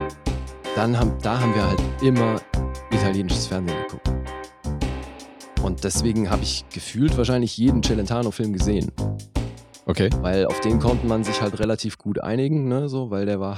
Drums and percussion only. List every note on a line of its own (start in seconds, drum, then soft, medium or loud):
0.10 closed hi-hat medium
0.26 kick loud
0.26 snare loud
0.26 closed hi-hat loud
0.47 closed hi-hat soft
0.64 open hi-hat medium
0.85 closed hi-hat soft
1.02 kick loud
1.02 closed hi-hat medium
1.23 closed hi-hat medium
1.40 closed hi-hat medium
1.61 closed hi-hat medium
1.78 kick loud
1.78 snare loud
1.78 closed hi-hat medium
1.99 closed hi-hat soft
2.16 closed hi-hat medium
2.37 closed hi-hat medium
2.54 kick loud
2.54 closed hi-hat loud
2.75 closed hi-hat medium
2.92 closed hi-hat medium
3.14 closed hi-hat medium
3.30 kick loud
3.30 snare loud
3.30 closed hi-hat medium
3.51 closed hi-hat soft
3.68 closed hi-hat medium
3.89 closed hi-hat soft
4.06 kick loud
4.06 closed hi-hat medium
4.27 closed hi-hat soft
4.44 closed hi-hat medium
4.64 closed hi-hat medium
4.81 kick loud
4.81 snare loud
4.81 closed hi-hat medium
5.03 closed hi-hat soft
5.19 closed hi-hat medium
5.40 closed hi-hat medium
5.57 kick loud
5.57 closed hi-hat loud
5.78 closed hi-hat medium
5.95 closed hi-hat medium
6.16 closed hi-hat medium
6.32 kick loud
6.32 snare loud
6.32 closed hi-hat loud
6.54 closed hi-hat soft
6.71 closed hi-hat medium
6.92 closed hi-hat soft
7.08 kick loud
7.08 closed hi-hat medium
7.30 closed hi-hat soft
7.47 closed hi-hat medium
7.67 closed hi-hat medium
7.84 kick medium
7.84 snare loud
7.84 closed hi-hat medium
8.05 closed hi-hat soft
8.23 closed hi-hat medium
8.44 closed hi-hat medium
8.60 kick loud
8.60 closed hi-hat loud
8.81 closed hi-hat medium
8.98 closed hi-hat medium
9.19 closed hi-hat medium
9.36 kick loud
9.36 snare loud
9.36 closed hi-hat medium
9.57 closed hi-hat soft
9.74 closed hi-hat medium
9.95 closed hi-hat soft
10.11 kick loud
10.11 closed hi-hat medium
10.33 closed hi-hat soft
10.50 closed hi-hat medium
10.70 closed hi-hat medium
10.87 kick loud
10.87 snare loud
10.87 closed hi-hat medium
11.08 closed hi-hat soft
11.25 closed hi-hat medium
11.46 closed hi-hat medium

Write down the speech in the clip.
dann haben, da haben wir halt immer italienisches Fernsehen geguckt. Und deswegen habe ich gefühlt wahrscheinlich jeden Celentano-Film gesehen, Okay. weil auf den konnte man sich halt relativ gut einigen, ne, so, weil der war